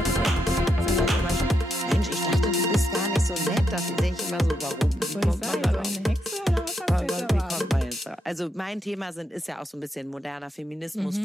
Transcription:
0.00 4.82 F3 medium
0.00 4.81 C4 medium
0.00 4.81 F4 medium
0.00 4.82 F4 medium
0.00 4.81 F5 medium
0.00 1.11 C6 medium
0.05 0.12 F1 loud
0.05 open hi-hat loud
0.16 0.22 F1 medium
0.16 cross-stick soft
0.16 closed hi-hat medium
0.26 kick loud
0.26 clap loud
0.26 closed hi-hat medium
0.36 0.43 F1 medium
0.36 closed hi-hat soft
0.47 0.53 F1 loud
0.47 cross-stick medium
0.47 open hi-hat medium
0.57 0.63 D#1 medium
0.57 closed hi-hat soft
0.67 kick loud
0.67 cross-stick soft
0.67 closed hi-hat medium
0.78 0.84 F2 medium
0.88 0.94 F1 loud
0.88 open hi-hat loud
0.98 1.05 D#1 medium
0.98 4.81 A#5 medium
0.98 cross-stick medium
0.98 closed hi-hat soft
1.09 kick loud
1.09 clap loud
1.09 closed hi-hat medium
1.19 1.26 F1 medium
1.19 cross-stick soft
1.19 closed hi-hat soft
1.29 1.36 F1 loud
1.29 open hi-hat loud
1.40 1.46 F1 medium
1.40 closed hi-hat medium
1.50 kick loud
1.50 closed hi-hat medium
1.60 cross-stick soft
1.60 closed hi-hat soft
1.71 open hi-hat loud
1.81 closed hi-hat medium
1.91 kick loud
1.91 cross-stick medium
1.91 closed hi-hat medium
2.02 closed hi-hat soft
2.12 cross-stick soft
2.12 open hi-hat medium
2.23 closed hi-hat soft
2.33 kick loud
2.33 closed hi-hat medium
2.43 cross-stick medium
2.54 open hi-hat loud
2.64 cross-stick soft
2.64 closed hi-hat medium
2.74 kick loud
2.74 closed hi-hat medium
2.85 closed hi-hat soft
2.95 cross-stick medium
2.95 open hi-hat medium
3.05 closed hi-hat medium
3.16 kick loud
3.16 cross-stick soft
3.16 closed hi-hat medium
3.26 closed hi-hat soft
3.36 open hi-hat loud
3.47 cross-stick medium
3.47 closed hi-hat medium
3.57 kick loud
3.57 closed hi-hat medium
3.67 cross-stick soft
3.67 closed hi-hat soft
3.78 open hi-hat medium
3.88 closed hi-hat soft
3.98 kick loud
3.98 cross-stick medium
3.98 closed hi-hat medium
4.19 cross-stick soft
4.19 open hi-hat loud
4.29 closed hi-hat soft
4.40 kick loud
4.40 closed hi-hat medium
4.50 cross-stick medium
4.50 closed hi-hat soft
4.60 open hi-hat medium
4.71 cross-stick soft
4.71 closed hi-hat medium
4.81 kick loud
4.81 closed hi-hat medium
4.91 closed hi-hat soft
5.02 cross-stick medium
5.02 open hi-hat loud
5.12 closed hi-hat medium
5.22 kick loud
5.22 cross-stick soft
5.22 closed hi-hat medium
5.33 closed hi-hat soft
5.43 open hi-hat medium
5.54 cross-stick medium
5.54 closed hi-hat medium
5.64 kick loud
5.64 closed hi-hat medium
5.74 cross-stick soft
5.85 open hi-hat loud
5.95 closed hi-hat medium
6.05 kick loud
6.05 cross-stick medium
6.05 closed hi-hat medium
6.16 closed hi-hat soft
6.26 cross-stick soft
6.26 open hi-hat medium
6.36 closed hi-hat medium
6.47 kick loud
6.47 closed hi-hat medium
6.57 cross-stick medium
6.57 closed hi-hat soft
6.67 open hi-hat loud
6.78 cross-stick soft
6.78 closed hi-hat medium
6.88 kick loud
6.88 closed hi-hat medium
6.98 closed hi-hat soft
7.09 cross-stick medium
7.09 open hi-hat medium
7.19 closed hi-hat medium
7.29 kick loud
7.29 cross-stick soft
7.29 closed hi-hat medium
7.40 closed hi-hat soft
7.50 open hi-hat loud
7.60 cross-stick medium
7.60 closed hi-hat medium
7.71 kick loud
7.71 closed hi-hat medium
7.81 cross-stick soft
7.81 closed hi-hat soft
7.91 open hi-hat medium
8.02 closed hi-hat medium

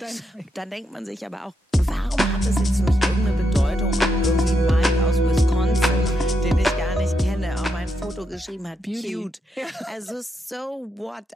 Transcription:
1.74 2.41 E1 medium
1.74 5.34 G3 medium
1.74 5.34 E4 medium
1.74 9.02 F#4 medium
1.74 8.97 B4 medium
1.74 9.02 F#5 medium
1.74 kick loud
1.74 shaker medium
1.88 cross-stick soft
2.11 shaker medium
2.19 3.93 G3 medium
2.19 clap loud
2.19 shaker medium
2.42 3.32 B1 medium
2.42 shaker medium
2.57 cross-stick medium
2.57 shaker soft
2.65 shaker medium
2.87 kick medium
2.87 cross-stick soft
3.02 clap loud
3.02 shaker medium
3.33 3.54 A1 medium
3.56 4.23 E1 medium
3.56 kick loud
3.56 shaker medium
3.93 cross-stick soft
3.93 shaker medium
4.01 clap loud
4.01 shaker medium
4.24 4.45 B1 medium
4.24 shaker medium
4.39 cross-stick soft
4.39 shaker soft
4.46 5.36 B1 loud
4.46 shaker medium
4.69 kick loud
4.84 clap loud
4.84 shaker medium
5.37 6.05 B1 medium
5.37 8.98 F#3 medium
5.37 8.98 D#4 medium
5.37 kick loud
5.37 shaker medium
5.52 cross-stick soft
5.75 shaker medium
5.83 clap loud
5.83 shaker medium
6.06 6.96 F#1 medium
6.06 shaker medium
6.20 cross-stick soft
6.20 shaker soft
6.28 shaker medium
6.51 kick loud
6.51 cross-stick soft
6.65 6.89 D#5 medium
6.65 clap loud
6.65 shaker medium
6.96 7.18 D#2 medium
6.96 7.21 D#5 medium
7.19 7.87 B1 loud
7.19 kick loud
7.19 shaker medium
7.57 cross-stick soft
7.57 shaker medium
7.65 clap loud
7.65 shaker medium
7.87 8.09 F#1 medium
7.87 shaker medium
8.02 8.26 D#5 medium
8.02 cross-stick soft
8.02 shaker soft
8.10 9.00 F#1 loud
8.10 shaker medium
8.33 8.45 F#5 medium
8.33 kick loud
8.47 8.53 B5 medium
8.47 clap loud
8.47 shaker medium
8.56 8.65 B5 medium

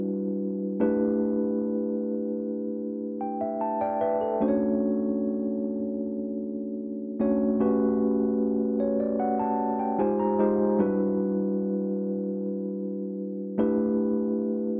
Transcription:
0.00 0.80 D4 medium
0.00 0.81 E4 medium
0.00 0.83 F#4 medium
0.00 0.81 B4 medium
0.80 2.16 A3 medium
0.80 2.17 D4 medium
0.80 2.17 E4 medium
0.80 2.17 G4 medium
0.80 2.17 B4 medium
3.21 3.40 G5 soft
3.41 3.79 E5 medium
3.61 3.80 A5 soft
3.81 4.00 D5 medium
3.81 4.00 G5 medium
4.01 4.20 B4 medium
4.01 4.38 E5 medium
4.21 4.59 A4 soft
4.40 5.77 A3 medium
4.40 5.77 C#4 medium
4.40 5.77 D4 medium
4.40 5.77 F#4 medium
4.40 4.48 C5 medium
4.48 5.80 C#5 medium
7.20 7.54 A3 medium
7.20 7.54 C#4 medium
7.20 7.54 D4 medium
7.20 7.54 F#4 medium
7.20 7.55 C#5 medium
7.60 8.96 A3 medium
7.60 8.96 C#4 medium
7.60 8.96 F#4 medium
7.60 8.96 G4 medium
7.60 8.97 B4 medium
8.80 8.99 C#5 medium
9.00 9.19 D5 medium
9.20 9.38 F#5 medium
9.39 9.77 A5 medium
9.80 9.98 G5 medium
9.99 10.33 G#3 medium
9.99 10.33 D#4 medium
9.99 10.33 F4 medium
9.99 10.34 G4 medium
9.99 10.34 C5 medium
9.99 10.18 G#5 medium
10.20 10.75 A#5 medium
10.39 10.73 G#3 medium
10.39 10.73 D#4 medium
10.39 10.73 F4 medium
10.39 10.74 G4 medium
10.39 10.74 C5 medium
10.79 12.15 G3 medium
10.79 12.15 D4 medium
10.79 12.15 E4 medium
10.79 12.15 F#4 medium
10.79 12.16 B4 medium
13.58 14.79 A3 medium
13.58 14.79 D4 medium
13.58 14.79 E4 medium
13.58 14.79 G4 medium
13.58 14.79 B4 medium

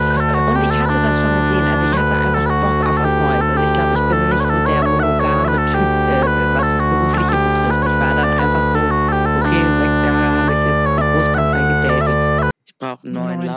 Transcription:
0.00 12.51 D2 medium
0.00 12.51 D3 medium
0.00 0.17 B4 medium
0.17 0.34 A4 medium
0.17 0.20 C#5 medium
0.34 0.56 F#4 medium
0.56 0.71 G4 medium
0.71 0.85 A4 medium
0.85 1.93 D4 medium
0.85 0.89 B4 medium
1.93 2.34 B4 loud
1.93 1.97 C#5 loud
2.34 2.46 A4 medium
2.46 2.50 B4 medium
2.50 2.83 F#4 medium
2.83 2.97 F#4 medium
2.83 2.86 A4 medium
2.97 3.05 A4 medium
3.05 3.41 G4 medium
3.41 3.57 A4 medium
3.57 3.96 G4 loud
3.96 4.12 B4 medium
4.12 4.32 A4 loud
4.32 4.40 B4 loud
4.40 4.44 C#5 medium
4.44 4.50 B4 medium
4.50 4.66 A4 medium
4.66 4.82 C#5 loud
4.82 5.00 C#5 loud
4.82 4.86 E5 loud
5.00 5.20 E5 loud
5.00 5.03 F#5 loud
5.20 5.45 C#5 loud
5.45 5.58 B4 medium
5.45 5.48 E5 medium
5.58 5.74 A4 medium
5.74 6.23 G4 medium
6.23 6.59 B4 loud
6.23 6.27 C#5 loud
6.59 6.80 A4 loud
6.59 6.63 C#5 loud
6.80 7.14 F#4 medium
7.14 7.29 F#4 medium
7.14 7.18 A4 medium
7.29 7.33 A4 loud
7.33 7.71 G4 loud
7.71 7.82 B4 medium
7.82 7.86 C#5 medium
7.86 8.23 B4 medium
8.23 8.39 D5 loud
8.39 8.75 B4 loud
8.75 8.91 A4 medium
8.91 9.09 F#4 medium
9.09 9.26 G4 medium
9.09 9.12 A4 medium
9.26 9.41 A4 medium
9.41 10.49 D4 medium
9.41 9.45 B4 medium
10.49 10.86 D5 loud
10.86 10.98 C#5 loud
10.98 11.34 D5 loud
10.98 11.01 E5 loud
11.34 11.53 E5 loud
11.34 11.38 F#5 loud
11.53 11.89 F#5 loud
11.89 12.01 D5 loud
12.01 12.07 E5 medium
12.07 12.39 D5 loud
12.39 12.51 B4 loud
12.39 12.42 E5 loud

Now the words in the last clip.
Und ich hatte das schon gesehen. Also ich hatte einfach Bock auf was Neues. Also ich glaube, ich bin nicht so der monogame Typ, äh, was das Berufliche betrifft. Ich war dann einfach so, okay, sechs Jahre habe ich jetzt die Großkanzlei gedatet. Ich brauche einen neuen Neuen Lover.